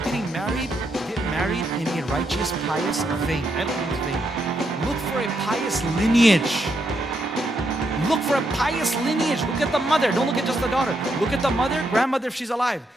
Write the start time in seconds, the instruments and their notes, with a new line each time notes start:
0.02 overdriven electric guitar D2, snare, open hi-hat, tambourine
0.12 overdriven electric guitar D2, tambourine
0.17 snare
0.25 muted overdriven electric guitar stroke, open hi-hat, tambourine
0.36 overdriven electric guitar D2, tambourine
0.47 overdriven electric guitar C3 C4, kick, open hi-hat, tambourine
0.59 overdriven electric guitar D2, tambourine
0.71 overdriven electric guitar A2 A3, kick, open hi-hat, tambourine
0.82 overdriven electric guitar D2
0.93 snare, open hi-hat, tambourine
1.16 overdriven electric guitar D2 D3, kick, open hi-hat
1.29 tambourine
1.39 overdriven electric guitar F2 F3, kick, open hi-hat, tambourine
1.52 tambourine
1.62 overdriven electric guitar D2 D3, open hi-hat, tambourine
1.74 muted overdriven electric guitar stroke, tambourine
1.85 overdriven electric guitar D2, snare, open hi-hat, tambourine
1.98 snare
2.08 overdriven electric guitar C3 C4, kick, open hi-hat, tambourine
2.21 overdriven electric guitar D2, tambourine
2.31 overdriven electric guitar F2 F3, kick, open hi-hat, tambourine
2.42 tambourine
2.54 overdriven electric guitar D2 D3, open hi-hat, tambourine
2.66 overdriven electric guitar A2 A3, tambourine
2.76 overdriven electric guitar D2 D3, snare, tambourine
2.99 overdriven electric guitar D3 D4, mid tom
3.10 floor tom, tambourine
3.21 overdriven electric guitar F2 C3 F3, kick, tambourine, crash
3.33 tambourine
3.44 overdriven electric guitar F2 C3 F3, tambourine, crash
3.57 tambourine
3.67 overdriven electric guitar F2 C3 F3, snare, tambourine, crash
3.80 tambourine
3.90 overdriven electric guitar F2 C3 F3, kick, crash
4.03 tambourine
4.12 overdriven electric guitar F2 C3, kick, crash
4.17 overdriven electric guitar F3
4.27 tambourine
4.36 overdriven electric guitar F2 C3 F3, tambourine, crash
4.59 overdriven electric guitar F2 C3 F3, snare, tambourine, crash
4.82 overdriven electric guitar G2 D3 G3, kick, tambourine, crash
4.94 snare, tambourine
5.04 overdriven electric guitar G2 D3 G3, tambourine, crash
5.18 tambourine
5.28 overdriven electric guitar G2 D3 G3, snare, tambourine, crash
5.50 overdriven electric guitar G2 D3 G3, snare, tambourine, crash
5.64 tambourine
5.74 overdriven electric guitar G2 D3 G3, kick, crash
5.87 tambourine
5.98 overdriven electric guitar G2 D3 G3, kick, crash
6.11 tambourine
6.21 overdriven electric guitar G2 D3 G3, tambourine, crash
6.43 overdriven electric guitar G2 D3 G3, snare, tambourine, crash
6.56 tambourine
6.67 overdriven electric guitar G2 D3 G3, kick, tambourine, crash
6.89 overdriven electric guitar D2 A2 D3, kick, tambourine, crash
7.02 tambourine
7.13 overdriven electric guitar D2 A2 D3, tambourine, crash
7.35 overdriven electric guitar D2 A2 D3, snare, tambourine, crash
7.58 overdriven electric guitar D2 A2 D3, kick, crash
7.70 tambourine
7.81 overdriven electric guitar D2 A2 D3, kick, tambourine, crash
7.92 tambourine
8.04 overdriven electric guitar D2 A2 D3, tambourine, crash
8.27 overdriven electric guitar D2 A2 D3, snare, tambourine, crash
8.49 overdriven electric guitar A#2 F3 A#3, kick, tambourine, crash
8.62 tambourine
8.72 overdriven electric guitar A#2 F3 A#3, tambourine, crash
8.85 tambourine
8.95 overdriven electric guitar A#2 F3 A#3, tambourine, crash
9.19 overdriven electric guitar A#2 F3 A#3, snare, tambourine, crash
9.32 tambourine
9.41 overdriven electric guitar A#2 F3 A#3, kick, crash
9.54 kick, tambourine
9.64 overdriven electric guitar A#2 F3 A#3, kick, tambourine, crash
9.78 tambourine
9.87 overdriven electric guitar A#2 F3 A#3, tambourine, crash
10.01 tambourine
10.11 overdriven electric guitar A#2 F3 A#3, snare, tambourine
10.33 overdriven electric guitar A#2 F3 A#3, snare
10.47 snare, tambourine
10.56 overdriven electric guitar F2 C3 F3, kick, tambourine, crash
10.69 tambourine
10.80 overdriven electric guitar F2 C3 F3, snare, tambourine, crash
10.93 tambourine
11.02 overdriven electric guitar F2 C3 F3, snare, tambourine, crash
11.26 overdriven electric guitar F2 C3 F3, kick, crash
11.40 tambourine
11.48 overdriven electric guitar F2 C3 F3, kick, crash
11.61 tambourine
11.71 overdriven electric guitar F2 C3 F3, tambourine, crash
11.94 overdriven electric guitar F2 C3 F3, snare, tambourine, crash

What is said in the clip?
getting married, get married in a righteous, pious vein. Irq means vein. Look for a pious lineage. Look for a pious lineage. Look at the mother. Don't look at just the daughter. Look at the mother, grandmother if she's alive.